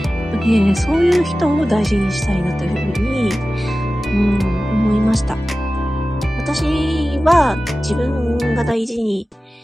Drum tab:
HH |x-xx-x|x-xx-x|x-xx-x|x-xx-x|
CP |---x--|---x--|---x--|---x--|
BD |o-o--o|o-o---|o-o--o|o-o---|